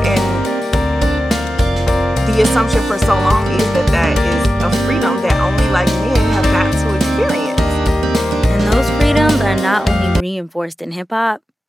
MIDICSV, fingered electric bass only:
0, 0, Header, 1, 2, 480
1, 0, Start_track
1, 0, Tempo, 570885
1, 618, Time_signature, 4, 2, 24, 8
1, 8579, End_track
2, 0, Start_track
2, 0, Title_t, "Fingered electric bass"
2, 0, Program_c, 0, 33
2, 0, Note_on_c, 0, 31, 88
2, 345, Note_off_c, 0, 31, 0
2, 616, Note_on_c, 0, 38, 106
2, 1304, Note_off_c, 0, 38, 0
2, 1340, Note_on_c, 0, 29, 85
2, 1786, Note_off_c, 0, 29, 0
2, 1818, Note_on_c, 0, 36, 79
2, 2265, Note_off_c, 0, 36, 0
2, 2539, Note_on_c, 0, 31, 106
2, 3225, Note_off_c, 0, 31, 0
2, 3259, Note_on_c, 0, 38, 86
2, 3705, Note_off_c, 0, 38, 0
2, 3740, Note_on_c, 0, 31, 83
2, 4186, Note_off_c, 0, 31, 0
2, 4459, Note_on_c, 0, 36, 114
2, 5144, Note_off_c, 0, 36, 0
2, 5174, Note_on_c, 0, 31, 85
2, 5622, Note_off_c, 0, 31, 0
2, 5652, Note_on_c, 0, 38, 82
2, 6101, Note_off_c, 0, 38, 0
2, 6373, Note_on_c, 0, 39, 109
2, 7061, Note_off_c, 0, 39, 0
2, 7094, Note_on_c, 0, 34, 95
2, 7542, Note_off_c, 0, 34, 0
2, 7576, Note_on_c, 0, 31, 94
2, 8022, Note_off_c, 0, 31, 0
2, 8297, Note_on_c, 0, 41, 111
2, 8579, Note_off_c, 0, 41, 0
2, 8579, End_track
0, 0, End_of_file